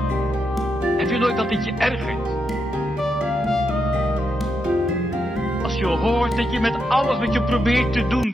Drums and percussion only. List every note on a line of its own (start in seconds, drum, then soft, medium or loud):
0.10 high conga soft
0.10 claves medium
0.34 high conga soft
0.57 high conga medium
1.05 high conga soft
1.05 low conga medium
1.05 claves medium
1.30 high conga soft
1.53 high conga medium
1.53 claves medium
1.77 high conga soft
2.01 high conga soft
2.25 high conga soft
2.49 high conga medium
2.49 claves medium
2.73 high conga soft
2.97 high conga soft
3.20 high conga soft
3.20 claves medium
3.44 high conga medium
3.69 high conga medium
3.93 high conga soft
3.93 claves medium
4.17 high conga soft
4.41 high conga loud
4.89 high conga soft
4.89 low conga medium
4.89 claves medium
5.13 high conga soft
5.13 low conga medium
5.36 high conga medium
5.36 claves medium
5.60 high conga soft
5.84 high conga soft
6.08 high conga soft
6.32 high conga loud
6.32 claves medium
6.56 high conga soft
6.80 high conga soft
7.03 high conga soft
7.03 claves medium
7.27 high conga medium
7.51 high conga medium
7.75 high conga soft
7.75 claves medium
7.99 high conga soft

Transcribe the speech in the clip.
Heb je nooit dat het je ergert? Als je hoort dat je met alles wat je probeert te doen,